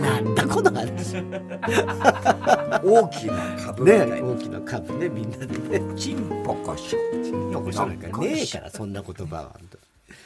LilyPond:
<<
  \new Staff \with { instrumentName = "Nylon-string guitar" } { \time 4/4 \key g \phrygian \tempo 4 = 148 a'8 c''2 r4. | bes'4 c''4 d''4 f''4 | ees''4. d''2 r8 | c''4. r8 bes'4. aes'8~ |
aes'8 c''8 bes'4 b'4 r4 | }
  \new Staff \with { instrumentName = "Nylon-string guitar" } { \time 4/4 \key g \phrygian << { <g c' ees'>4 <g c' ees'>4 <ges c' f'>8 <ges c' f'>4. | <f bes d'>4 r8 <f bes d'>4 <f bes d'>4. | <f b ees'>4 r8 <f b ees'>4 <f b ees'>4. | <f bes ees'>4 r8 <f bes ees'>4. <f bes ees'>4 |
<c' ees' aes'>4 r8 <f ces' fes'>4. <f b e'>8 r8 | } \\ { a,2 aes,2 | g,2 d2 | g,2 r2 | c2 g,2 |
f2 g,2 | } >> }
>>